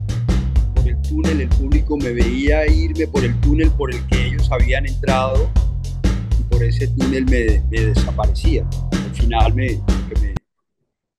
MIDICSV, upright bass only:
0, 0, Header, 1, 2, 480
1, 0, Start_track
1, 0, Tempo, 479616
1, 765, Time_signature, 4, 2, 24, 8
1, 10378, End_track
2, 0, Start_track
2, 0, Title_t, "Upright bass"
2, 0, Program_c, 0, 32
2, 87, Note_on_c, 0, 34, 73
2, 259, Note_off_c, 0, 34, 0
2, 285, Note_on_c, 0, 36, 85
2, 518, Note_off_c, 0, 36, 0
2, 558, Note_on_c, 0, 31, 89
2, 764, Note_on_c, 0, 37, 92
2, 779, Note_off_c, 0, 31, 0
2, 1246, Note_off_c, 0, 37, 0
2, 1246, Note_on_c, 0, 39, 79
2, 1653, Note_off_c, 0, 39, 0
2, 1720, Note_on_c, 0, 37, 73
2, 1955, Note_off_c, 0, 37, 0
2, 1998, Note_on_c, 0, 36, 76
2, 2173, Note_off_c, 0, 36, 0
2, 2200, Note_on_c, 0, 38, 82
2, 2609, Note_off_c, 0, 38, 0
2, 2682, Note_on_c, 0, 39, 92
2, 3090, Note_off_c, 0, 39, 0
2, 3168, Note_on_c, 0, 34, 86
2, 3574, Note_off_c, 0, 34, 0
2, 3637, Note_on_c, 0, 36, 78
2, 4047, Note_off_c, 0, 36, 0
2, 4119, Note_on_c, 0, 28, 81
2, 4529, Note_off_c, 0, 28, 0
2, 4601, Note_on_c, 0, 29, 93
2, 5010, Note_off_c, 0, 29, 0
2, 5087, Note_on_c, 0, 32, 73
2, 5494, Note_off_c, 0, 32, 0
2, 5563, Note_on_c, 0, 29, 90
2, 5971, Note_off_c, 0, 29, 0
2, 6044, Note_on_c, 0, 33, 84
2, 6452, Note_off_c, 0, 33, 0
2, 6528, Note_on_c, 0, 34, 95
2, 6935, Note_off_c, 0, 34, 0
2, 7010, Note_on_c, 0, 37, 80
2, 7417, Note_off_c, 0, 37, 0
2, 7487, Note_on_c, 0, 36, 72
2, 7720, Note_off_c, 0, 36, 0
2, 7765, Note_on_c, 0, 34, 86
2, 7939, Note_off_c, 0, 34, 0
2, 7971, Note_on_c, 0, 36, 77
2, 8202, Note_off_c, 0, 36, 0
2, 8241, Note_on_c, 0, 37, 78
2, 8416, Note_off_c, 0, 37, 0
2, 8449, Note_on_c, 0, 29, 95
2, 8857, Note_off_c, 0, 29, 0
2, 8935, Note_on_c, 0, 36, 78
2, 9341, Note_off_c, 0, 36, 0
2, 9409, Note_on_c, 0, 32, 88
2, 9642, Note_off_c, 0, 32, 0
2, 9685, Note_on_c, 0, 31, 76
2, 9860, Note_off_c, 0, 31, 0
2, 9889, Note_on_c, 0, 38, 81
2, 10298, Note_off_c, 0, 38, 0
2, 10378, End_track
0, 0, End_of_file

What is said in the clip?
por el túnel, el público me veía irme por el túnel por el que ellos habían entrado y por ese túnel me, desaparecía. Al final me, que me...